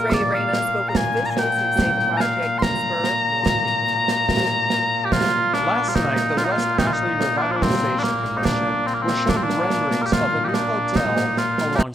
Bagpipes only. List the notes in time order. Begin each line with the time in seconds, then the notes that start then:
Already playing: A#2 A#3
0.10 D5 F5
0.34 F5
0.89 A#5
0.97 G#5
1.26 A#5
1.30 G#5
1.39 G5
2.17 F5 A#5
2.58 C6
2.63 A#5
5.05 G4
5.12 F4
5.54 D4
5.88 F4
5.95 D#4
6.38 F4
6.44 D#4
6.52 F4
6.78 D#4
6.87 F4
6.93 D#4
7.37 F4
7.42 D4
7.52 F4
7.56 D4
7.63 C4
7.99 D4
8.03 A#3
8.38 D#4
8.45 D4
8.87 C4
8.94 A#3
9.02 C4
9.29 D4
9.37 C4
9.43 D4
10.02 A#4
10.06 G4
10.13 F4
10.44 D#4 G4
10.54 D4
10.96 D#4
11.38 F4
11.75 G4
11.79 D#4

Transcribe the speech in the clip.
Ray Arena spoke with officials who say the project could spur more redevelopment. Last night, the West Ashley Revitalization Commission were shown renderings of a new hotel along